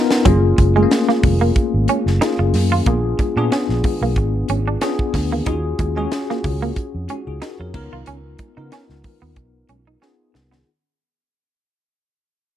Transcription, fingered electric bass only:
0.25 F#1
0.58 F#1
1.24 F1
1.74 G#1
2.06 F#1
2.39 F#1
2.54 F#2
2.86 A#1
3.36 A#2
3.69 A#1
4.01 B1
4.16 G#1
4.49 G#1
5.14 D2
5.46 D#2
5.79 D#2
6.44 C#2
6.94 F2
7.27 C#2
7.60 F2
7.74 C#2
7.93 C2
8.08 C#2
8.57 C#3
8.89 C#2
9.22 D#2
9.36 B1
9.69 B1
10.35 C2

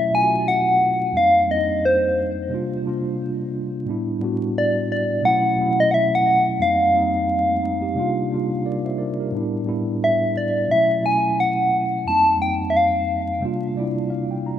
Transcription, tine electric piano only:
Already playing: B2 F#3 A3 C#4 E4
0.11 B2 F#3 A3 C#4
0.16 F4
0.23 F#4
1.12 F2 G3 A#3 C4
1.17 D#4
1.46 F2 G3 A#3 C4
1.51 D4
1.57 D#4
2.49 C3 G3 A#3 D4
2.54 F4
2.82 C3 G3 A#3 D4
2.87 F4
3.85 A2 G3 B3 D4
3.90 E4
4.20 A2 G3 B3 D4
4.24 F#4
5.21 B2 F#3 A3 C#4
5.26 E4
5.57 B2 F#3 A3 C#4
5.61 E4
6.59 F2 G3 A#3 C4
6.63 D#4
6.92 F2 G3 A#3 C4
6.97 D#4
7.49 A3 C4
7.63 C4 D#4
7.82 D#4 G4
7.95 C3 G3 A#3 D4
8.00 F4
8.28 C3 G3 A#3 D4
8.34 F4
8.66 A#4 D5
8.85 C5 E5
8.98 A#4 D5
9.20 G4 A#4
9.31 A2 G3 B3 D4
9.37 E4
9.64 A2 G3 B3 D4
9.69 E4
10.67 B2 F#3 A3 C#4
10.72 E4
11.01 B2 F#3 A3 C#4
11.06 E4
12.05 F2 G3 A#3 C4
12.10 D#4
12.37 F2 G3 A#3
12.41 C4 D#4
13.40 C3 G3 A#3 D4
13.45 F4
13.75 C3 G3 A#3 D4 D5
13.80 E4
14.10 F5
14.31 G5
14.46 A#5

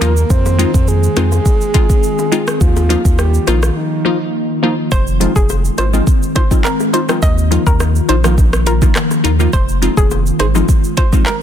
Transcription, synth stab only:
0.01 F3 A#3 D#4 F4
0.59 G#3 C4 D#4 F4
1.16 G#3 C4 D#4 F4
1.74 G#3 C4 D#4 F4
2.32 G#3 C4 D#4 F4
2.89 F3 A#3 D#4 F4
3.47 F3 A#3 D#4 F4
4.05 F3 A#3 D#4 F4
4.62 F3 A#3 D#4 F4
5.20 F3 G#3 C4 D#4 F4
5.78 D#4 F4
5.93 F3 G#3 C4 D#4 F4
6.36 D#4 F4
6.51 F3 G#3 C4 D#4 F4
6.93 D#4 F4
7.08 F3 G#3 C4 D#4 F4
7.51 D#3 F3 A#3 D#4 F4
8.09 D#4 F4
8.24 D#3 F3 A#3 D#4 F4
8.66 D#4 F4
8.82 D#3 F3 A#3 D#4 F4
9.24 D#4 F4
9.39 D#3 F3 A#3 D#4 F4
9.82 F3 G#3 C4 D#4 F4
10.39 D#4 G#4
10.55 F3 G#3 C4 D#4 F4
10.97 D#4 F4
11.12 F3 G#3 C4 D#4 F4

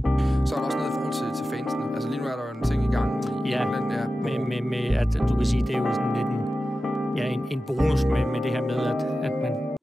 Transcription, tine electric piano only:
0.04 D#3 A#3 C4 D4 G4
0.56 D#3 A#3 C4 D4 G4
0.68 D#3 A#3 C4 D4 G4
1.65 D#3 A#3 C4 D4 G4
2.61 D3 G#3 A#3 C4 G4
2.96 D3 G#3 A#3 C4 G4
3.59 D3 G#3 A#3 C4 G4
5.18 D3 G#3 A#3 C4 G4
5.73 D3 G#3 A#3 C4 G4
5.84 D3 G#3 A#3 C4 G4
6.83 D3 G#3 A#3 C4 G4
7.77 D#3 A#3 C4 D4 G4
8.11 D#3 A#3 C4 D4 G4
8.76 D3 D#3 A#3 C4 G4

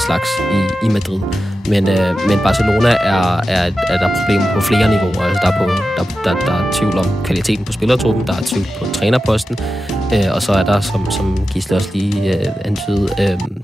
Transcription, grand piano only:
0.38 D3 G3 C4 F4
1.21 D3 G3 C4 F4
1.83 F3 A#3 E4 A4
2.28 E3 A3 D4 G4
3.10 E3 A3 D4 G4
4.06 D3 G3 C4 F4
4.37 D3 G3 C4 F4
4.82 E3 A3 D4 G4
6.29 D3 G3 C4 F4
6.60 E3 A3 D4 G4
7.04 D3 G3 C4 F4
7.98 E3 A3 D4 G4
8.69 D5
8.83 D3 G3 C4 F4
9.00 F5
9.18 E5
9.57 E3 A3 D4 G4
9.62 F5
9.89 D3 G3 C4 F4 G5
10.11 F5
10.53 D3 G3 C4 F4
10.58 F5
10.89 A5
11.06 E3 A3 D4 G4 A5
11.69 F3 A#3 E4 A4
12.16 D5
12.47 E5
12.78 F5
13.10 G5
13.41 A5

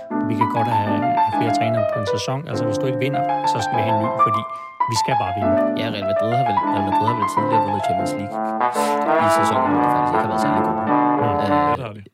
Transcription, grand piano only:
0.10 B2 A3 D4
0.41 B5
0.56 G#5
0.71 A5
0.86 B2 A3 D4 D5
1.02 F5
1.17 A5
1.32 E3 G#3 D4 G#5
1.47 F5
1.61 E5
1.77 D#5
1.92 D5
2.07 B4
2.52 D3 F3 C4
3.13 F5
3.29 G#5
3.44 A5
3.59 G5
3.74 A2 E3 C4 G#5
3.88 A5
4.04 C6
4.19 D6
4.34 C6
4.80 B5
4.96 A5
5.11 G#5
5.27 F5
5.41 B2 A3 D4 E5
5.52 C#5
5.57 D5
6.02 E5
6.16 D5
6.32 F5
6.46 G#5
6.57 B5
6.61 E3 G#3 D4
6.67 A5
6.77 G#5
6.92 A5
7.07 B5
7.22 C6
7.36 D3 F3 C4 B5
7.52 A5
7.68 G#5
7.79 E5
7.83 F5
7.98 D3 F3 C4
8.74 A3 A4 B4
9.05 E3 E4 E5
9.35 A3 A4 B4
9.65 D3 D4 D5
9.80 D3 D4 D5
10.12 F3 F4 A4
10.41 D3 D4 D5
10.56 F3 F4 A4
10.86 D3 D4 D5
11.17 G#3 G#4 B4
11.47 D3 D4 D5

